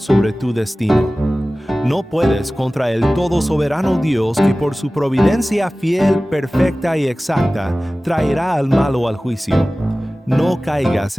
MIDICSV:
0, 0, Header, 1, 3, 480
1, 0, Start_track
1, 0, Key_signature, -2, "minor"
1, 0, Tempo, 532387
1, 83, Time_signature, 4, 2, 24, 8
1, 2482, Tempo, 539084
1, 9893, End_track
2, 0, Start_track
2, 0, Title_t, "Nylon-string guitar"
2, 0, Program_c, 0, 24
2, 77, Note_on_c, 0, 50, 72
2, 80, Note_on_c, 0, 55, 72
2, 85, Note_on_c, 0, 62, 76
2, 89, Note_on_c, 0, 67, 78
2, 160, Note_off_c, 0, 50, 0
2, 162, Note_off_c, 0, 55, 0
2, 164, Note_off_c, 0, 62, 0
2, 166, Note_off_c, 0, 67, 0
2, 802, Note_on_c, 0, 50, 74
2, 804, Note_on_c, 0, 57, 79
2, 808, Note_on_c, 0, 62, 73
2, 810, Note_on_c, 0, 66, 75
2, 882, Note_off_c, 0, 50, 0
2, 883, Note_off_c, 0, 57, 0
2, 886, Note_off_c, 0, 62, 0
2, 886, Note_off_c, 0, 66, 0
2, 1516, Note_on_c, 0, 50, 52
2, 1521, Note_on_c, 0, 57, 57
2, 1522, Note_on_c, 0, 62, 60
2, 1527, Note_on_c, 0, 66, 67
2, 1669, Note_off_c, 0, 50, 0
2, 1671, Note_off_c, 0, 57, 0
2, 1672, Note_off_c, 0, 62, 0
2, 1675, Note_off_c, 0, 66, 0
2, 1999, Note_on_c, 0, 49, 69
2, 2002, Note_on_c, 0, 52, 83
2, 2003, Note_on_c, 0, 57, 80
2, 2008, Note_on_c, 0, 61, 75
2, 2010, Note_on_c, 0, 67, 73
2, 2079, Note_off_c, 0, 49, 0
2, 2081, Note_off_c, 0, 52, 0
2, 2082, Note_off_c, 0, 57, 0
2, 2084, Note_off_c, 0, 61, 0
2, 2085, Note_off_c, 0, 67, 0
2, 2715, Note_on_c, 0, 50, 76
2, 2720, Note_on_c, 0, 58, 79
2, 2726, Note_on_c, 0, 62, 80
2, 2726, Note_on_c, 0, 67, 73
2, 2797, Note_off_c, 0, 50, 0
2, 2800, Note_off_c, 0, 58, 0
2, 2803, Note_off_c, 0, 62, 0
2, 2803, Note_off_c, 0, 67, 0
2, 3440, Note_on_c, 0, 50, 53
2, 3445, Note_on_c, 0, 57, 53
2, 3447, Note_on_c, 0, 60, 62
2, 3449, Note_on_c, 0, 66, 57
2, 3591, Note_off_c, 0, 50, 0
2, 3594, Note_off_c, 0, 57, 0
2, 3595, Note_off_c, 0, 60, 0
2, 3596, Note_off_c, 0, 66, 0
2, 3918, Note_on_c, 0, 50, 72
2, 3919, Note_on_c, 0, 55, 77
2, 3923, Note_on_c, 0, 58, 84
2, 3923, Note_on_c, 0, 62, 80
2, 3928, Note_on_c, 0, 67, 87
2, 3999, Note_off_c, 0, 50, 0
2, 4000, Note_off_c, 0, 55, 0
2, 4001, Note_off_c, 0, 58, 0
2, 4001, Note_off_c, 0, 62, 0
2, 4004, Note_off_c, 0, 67, 0
2, 4636, Note_on_c, 0, 50, 71
2, 4641, Note_on_c, 0, 55, 72
2, 4644, Note_on_c, 0, 58, 77
2, 4647, Note_on_c, 0, 62, 73
2, 4647, Note_on_c, 0, 67, 73
2, 4718, Note_off_c, 0, 50, 0
2, 4720, Note_off_c, 0, 55, 0
2, 4722, Note_off_c, 0, 58, 0
2, 4723, Note_off_c, 0, 62, 0
2, 4724, Note_off_c, 0, 67, 0
2, 5361, Note_on_c, 0, 50, 46
2, 5366, Note_on_c, 0, 55, 62
2, 5370, Note_on_c, 0, 58, 56
2, 5373, Note_on_c, 0, 62, 59
2, 5376, Note_on_c, 0, 67, 64
2, 5517, Note_off_c, 0, 50, 0
2, 5520, Note_off_c, 0, 55, 0
2, 5521, Note_off_c, 0, 58, 0
2, 5523, Note_off_c, 0, 62, 0
2, 5524, Note_off_c, 0, 67, 0
2, 5847, Note_on_c, 0, 48, 73
2, 5852, Note_on_c, 0, 51, 68
2, 5854, Note_on_c, 0, 55, 74
2, 5858, Note_on_c, 0, 60, 66
2, 5858, Note_on_c, 0, 67, 81
2, 5932, Note_off_c, 0, 48, 0
2, 5934, Note_off_c, 0, 51, 0
2, 5935, Note_off_c, 0, 55, 0
2, 5937, Note_off_c, 0, 60, 0
2, 5937, Note_off_c, 0, 67, 0
2, 6581, Note_on_c, 0, 48, 65
2, 6586, Note_on_c, 0, 53, 68
2, 6586, Note_on_c, 0, 57, 73
2, 6587, Note_on_c, 0, 60, 78
2, 6592, Note_on_c, 0, 65, 85
2, 6662, Note_off_c, 0, 48, 0
2, 6664, Note_off_c, 0, 53, 0
2, 6664, Note_off_c, 0, 57, 0
2, 6665, Note_off_c, 0, 60, 0
2, 6667, Note_off_c, 0, 65, 0
2, 7306, Note_on_c, 0, 48, 54
2, 7307, Note_on_c, 0, 53, 58
2, 7308, Note_on_c, 0, 57, 63
2, 7314, Note_on_c, 0, 60, 61
2, 7316, Note_on_c, 0, 65, 58
2, 7455, Note_off_c, 0, 48, 0
2, 7456, Note_off_c, 0, 53, 0
2, 7456, Note_off_c, 0, 57, 0
2, 7459, Note_off_c, 0, 60, 0
2, 7460, Note_off_c, 0, 65, 0
2, 7785, Note_on_c, 0, 48, 72
2, 7789, Note_on_c, 0, 52, 81
2, 7792, Note_on_c, 0, 55, 74
2, 7794, Note_on_c, 0, 60, 73
2, 7797, Note_on_c, 0, 64, 71
2, 7864, Note_off_c, 0, 48, 0
2, 7866, Note_off_c, 0, 52, 0
2, 7868, Note_off_c, 0, 55, 0
2, 7868, Note_off_c, 0, 60, 0
2, 7870, Note_off_c, 0, 64, 0
2, 8495, Note_on_c, 0, 52, 72
2, 8498, Note_on_c, 0, 57, 76
2, 8501, Note_on_c, 0, 60, 76
2, 8504, Note_on_c, 0, 64, 86
2, 8576, Note_off_c, 0, 52, 0
2, 8578, Note_off_c, 0, 57, 0
2, 8579, Note_off_c, 0, 60, 0
2, 8580, Note_off_c, 0, 64, 0
2, 9211, Note_on_c, 0, 52, 64
2, 9214, Note_on_c, 0, 57, 64
2, 9217, Note_on_c, 0, 60, 59
2, 9220, Note_on_c, 0, 64, 61
2, 9360, Note_off_c, 0, 52, 0
2, 9362, Note_off_c, 0, 57, 0
2, 9363, Note_off_c, 0, 60, 0
2, 9365, Note_off_c, 0, 64, 0
2, 9684, Note_on_c, 0, 53, 80
2, 9685, Note_on_c, 0, 48, 77
2, 9687, Note_on_c, 0, 57, 74
2, 9691, Note_on_c, 0, 60, 72
2, 9694, Note_on_c, 0, 65, 94
2, 9764, Note_off_c, 0, 48, 0
2, 9764, Note_off_c, 0, 53, 0
2, 9765, Note_off_c, 0, 57, 0
2, 9767, Note_off_c, 0, 60, 0
2, 9769, Note_off_c, 0, 65, 0
2, 9893, End_track
3, 0, Start_track
3, 0, Title_t, "Double bass"
3, 0, Program_c, 1, 43
3, 83, Note_on_c, 1, 34, 71
3, 285, Note_off_c, 1, 34, 0
3, 804, Note_on_c, 1, 34, 93
3, 1004, Note_off_c, 1, 34, 0
3, 1042, Note_on_c, 1, 38, 94
3, 1242, Note_off_c, 1, 38, 0
3, 1520, Note_on_c, 1, 33, 52
3, 1721, Note_off_c, 1, 33, 0
3, 1997, Note_on_c, 1, 37, 76
3, 2200, Note_off_c, 1, 37, 0
3, 2720, Note_on_c, 1, 37, 87
3, 2922, Note_off_c, 1, 37, 0
3, 2964, Note_on_c, 1, 38, 88
3, 3165, Note_off_c, 1, 38, 0
3, 3444, Note_on_c, 1, 38, 46
3, 3644, Note_off_c, 1, 38, 0
3, 3685, Note_on_c, 1, 29, 54
3, 3913, Note_off_c, 1, 29, 0
3, 3918, Note_on_c, 1, 31, 77
3, 4120, Note_off_c, 1, 31, 0
3, 4645, Note_on_c, 1, 38, 87
3, 4844, Note_off_c, 1, 38, 0
3, 5368, Note_on_c, 1, 31, 49
3, 5572, Note_off_c, 1, 31, 0
3, 5851, Note_on_c, 1, 36, 63
3, 6056, Note_off_c, 1, 36, 0
3, 6585, Note_on_c, 1, 31, 78
3, 6787, Note_off_c, 1, 31, 0
3, 6823, Note_on_c, 1, 41, 90
3, 7026, Note_off_c, 1, 41, 0
3, 7305, Note_on_c, 1, 36, 55
3, 7505, Note_off_c, 1, 36, 0
3, 7786, Note_on_c, 1, 36, 69
3, 7986, Note_off_c, 1, 36, 0
3, 8500, Note_on_c, 1, 31, 93
3, 8699, Note_off_c, 1, 31, 0
3, 8738, Note_on_c, 1, 33, 84
3, 8937, Note_off_c, 1, 33, 0
3, 9214, Note_on_c, 1, 28, 58
3, 9412, Note_off_c, 1, 28, 0
3, 9451, Note_on_c, 1, 39, 59
3, 9681, Note_off_c, 1, 39, 0
3, 9686, Note_on_c, 1, 41, 71
3, 9885, Note_off_c, 1, 41, 0
3, 9893, End_track
0, 0, End_of_file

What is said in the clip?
sobre tu destino. No puedes contra el todo soberano Dios que por su providencia fiel, perfecta y exacta traerá al malo al juicio. No caigas